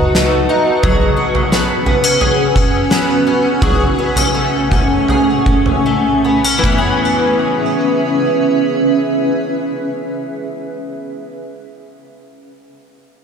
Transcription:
0.00 0.46 C#2 medium
0.00 0.83 F#3 medium
0.00 0.14 A3 medium
0.00 0.48 D#4 soft
0.00 0.83 F#4 medium
0.00 3.58 B4 medium
0.00 6.60 F#5 medium
0.00 0.80 A5 medium
0.00 0.80 D#6 medium
0.15 0.90 A3 medium
0.15 snare medium
0.49 0.90 D#4 medium
0.83 3.62 F#3 medium
0.83 3.59 C#4 medium
0.83 2.20 G#4 medium
0.83 6.60 G#5 medium
0.83 3.59 E6 medium
0.83 kick loud
0.83 floor tom medium
1.17 1.86 C#4 medium
1.35 floor tom medium
1.52 1.85 B3 medium
1.52 snare medium
1.86 2.04 B3 medium
1.86 floor tom medium
2.04 2.55 C#4 soft
2.21 3.63 G#4 medium
2.21 floor tom medium
2.56 3.26 C#4 medium
2.56 kick medium
2.90 3.69 B3 medium
2.90 snare loud
3.27 3.98 C#4 soft
3.61 6.58 F#3 medium
3.61 6.61 A3 medium
3.61 6.61 C#4 medium
3.61 5.09 G#4 medium
3.61 6.60 C#6 medium
3.61 kick loud
3.61 floor tom medium
3.99 4.17 B3 soft
4.16 4.71 C#4 soft
4.16 floor tom medium
4.35 5.84 A3 medium
4.71 5.46 C#4 soft
4.71 kick medium
4.71 floor tom medium
5.08 6.78 G#4 medium
5.08 floor tom medium
5.46 6.24 C#4 soft
5.46 kick medium
5.66 floor tom medium
5.86 6.66 A3 soft
6.25 6.44 B3 soft
6.44 6.71 C#4 soft
6.58 11.31 E3 medium
6.62 11.36 B3 medium
6.62 10.60 C#4 medium
6.62 10.60 G#4 medium
6.62 10.60 B4 medium
6.62 10.60 E5 medium
6.62 kick medium
6.62 ride medium
6.72 11.39 C#4 medium
6.78 11.42 G#4 medium

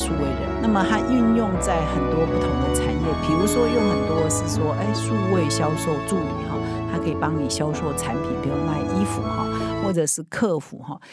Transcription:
0.00 0.82 C#2 soft
0.00 1.59 C#2 soft
0.00 0.81 C#3 soft
0.00 0.81 A#3 soft
0.00 0.47 E4 soft
0.00 0.47 F#4 soft
0.07 0.45 F#2 soft
0.07 0.80 C#4 soft
0.07 1.53 E4 soft
0.07 1.53 A#4 soft
0.07 0.44 C#5 soft
0.07 1.19 E5 medium
0.07 0.82 E6 soft
0.44 0.80 E4 soft
0.44 0.79 F#4 soft
0.44 1.53 A#4 medium
0.81 1.54 A#1 soft
0.81 1.54 A#2 soft
0.81 1.15 A#3 soft
0.81 1.54 C#4 soft
0.81 1.16 E4 soft
0.81 1.16 F#4 soft
0.81 1.55 E6 soft
1.20 1.53 E4 soft
1.20 1.53 F#4 soft
1.54 1.91 B1 medium
1.54 2.28 B1 soft
1.54 2.29 B2 medium
1.54 2.24 B3 soft
1.54 2.26 D4 soft
1.54 2.26 B4 soft
1.54 2.27 B4 medium
1.54 2.06 D5 medium
1.54 2.25 D6 soft
1.91 2.24 D4 soft
1.91 2.25 F#4 medium
2.12 2.30 E5 medium
2.26 3.04 D2 soft
2.26 3.05 D2 soft
2.26 2.62 B3 soft
2.26 3.04 B3 soft
2.26 2.62 D4 soft
2.26 3.03 D4 medium
2.26 2.62 F#4 soft
2.26 3.03 B4 soft
2.26 2.66 C#5 soft
2.26 3.05 F#5 medium
2.26 2.75 D6 medium
2.65 3.00 D4 soft
2.65 3.01 F#4 soft
2.65 3.05 B4 medium
3.03 3.79 E1 medium
3.03 3.41 E2 medium
3.03 3.80 E2 soft
3.03 4.39 G#3 medium
3.03 4.54 D4 medium
3.03 4.58 G#4 soft
3.03 3.43 G#4 soft
3.03 4.16 C#6 medium
3.03 4.54 D6 medium
3.40 3.75 D4 soft
3.40 3.75 G#4 soft
3.40 3.80 A4 medium
3.77 4.56 G#1 soft
3.77 4.56 G#2 soft
3.77 4.13 B3 soft
3.77 4.14 D4 soft
3.77 4.14 G#4 soft
3.77 4.58 B4 soft
4.17 4.53 D4 soft
4.17 4.53 G#4 soft
4.17 4.57 B5 medium
4.54 6.94 A1 soft
4.54 4.95 A2 soft
4.54 6.94 A2 soft
4.54 7.35 A3 soft
4.54 7.48 C#4 soft
4.54 7.48 A4 soft
4.54 7.33 C#5 medium
4.54 6.32 A5 medium
4.54 7.36 C#6 soft
4.95 5.32 E4 soft
4.95 5.32 A4 soft
5.34 5.71 C#4 soft
5.34 5.71 E4 soft
5.34 5.71 A4 soft
5.76 6.12 E4 soft
5.76 6.12 A4 soft
6.15 6.54 E2 soft
6.38 6.56 G5 soft
6.54 6.90 E4 soft
6.54 6.90 A4 soft
6.54 6.75 F#5 soft
6.77 6.96 E5 soft
6.94 7.51 F#1 soft
6.94 7.51 F#2 soft
6.94 7.31 C#4 soft
6.94 7.31 E4 soft
6.94 7.31 A4 soft
6.94 7.15 C#5 soft
7.17 7.36 D5 soft
7.34 7.69 E4 soft
7.34 7.69 A4 soft
7.34 7.54 C#5 soft
7.58 7.75 D5 soft
7.71 8.45 E1 soft
7.71 8.45 E2 soft
7.71 8.10 E2 soft
7.71 8.09 B3 soft
7.71 8.44 D4 soft
7.71 8.44 B4 soft
7.71 8.30 E5 medium
7.71 8.10 D6 soft
8.09 8.47 B3 soft
8.09 8.46 B4 soft
8.09 8.49 D6 soft
8.14 8.47 E4 soft
8.32 8.50 F#5 soft
8.48 9.23 G#1 soft
8.48 9.23 G#2 soft
8.48 8.84 B3 soft
8.48 9.21 D4 soft
8.48 8.84 D4 soft
8.48 9.22 B4 soft
8.48 9.23 G#5 medium
8.48 8.86 D6 soft
8.52 8.85 E4 soft
8.52 8.84 B4 soft
8.85 9.22 B3 soft
8.85 9.23 D6 soft
8.89 9.21 E4 soft
8.89 9.21 B4 soft
9.22 9.94 A1 soft
9.22 9.94 A2 soft
9.22 9.59 A2 soft
9.22 9.59 A3 soft
9.22 9.92 E4 soft
9.22 9.94 E4 soft
9.22 9.94 A4 soft
9.22 9.71 C#6 medium
9.22 9.59 E6 soft
9.60 9.94 A3 soft
9.60 9.93 E4 soft
9.60 9.93 A4 soft
9.60 9.94 E6 soft
9.71 9.94 B5 medium

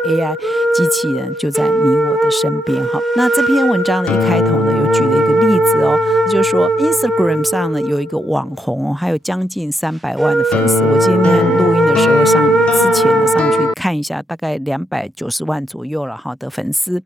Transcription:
0.00 0.35 A4 soft
0.00 0.36 A#4 medium
0.41 1.18 A#4 medium
1.54 2.60 A4 medium
2.65 4.10 A#4 medium
4.07 7.45 A2 soft
4.07 4.22 A#4 medium
4.22 7.90 A4 medium
10.18 10.57 A#4 medium
10.52 13.74 A2 soft
10.52 11.87 A4 medium
11.24 13.74 E3 soft
11.87 12.14 A#4 medium
11.95 13.74 A3 soft
12.14 12.60 A4 medium
12.60 12.87 A#4 medium
12.67 13.74 A#3 soft
12.87 13.74 A4 medium
13.38 13.74 E4 soft

